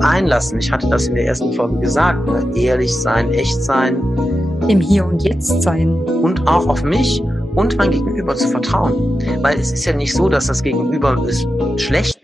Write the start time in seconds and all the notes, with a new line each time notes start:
Already playing: B1 F#3 B3 C#4 D#4
0.02 A#4
0.25 B1
0.54 A#1
0.82 C#2 F#3 B3 C#4 D#4 G#4
1.12 B1
1.40 F#3 B3 C#4 D#4 F#4
1.70 A#1
1.83 F#3 B3 C#4 D#4 A#4
2.00 A#1
2.26 B1 F#3 B3 C#4 D#4 C#5
2.56 B1
2.86 A#1
3.15 B1 F#3 B3 C#4 D#4 A#4
3.44 A#1
3.73 F#3 B3 C#4 D#4 A#4
4.03 B1
4.17 F#3 B3 C#4 D#4 A#4
4.31 D#2
4.61 E2 F3 B3 D4 E4 G#4
4.90 E2
5.19 D2
5.49 F2 F3 B3 D4 E4 B4
5.78 E2
6.07 F3 B3 D4 E4 B4
6.36 D2
6.50 F3 B3 D4 E4 G#4
6.65 G#1
6.94 A1 A3 B3 C#4 E4 G#4
7.23 A1
7.52 G#1
7.80 A1 A3 B3 C#4 E4 B4
8.11 G#1
8.40 A3 B3 C#4 E4 B4
8.69 A1
8.83 A3 B3 C#4 E4 B4
8.98 A1
9.27 B1 F#3 B3 C#4 D#4 A#4
9.57 B1
9.86 A#1
10.14 C#2 F#3 B3 C#4 D#4 A#4
10.44 B1
10.71 F#3 B3 C#4 D#4 A#4
11.03 A#1
11.15 F#3 B3 C#4 D#4 A#4
11.31 A#1
11.59 B1 F#3 B3 C#4 D#4 G#4
11.89 B1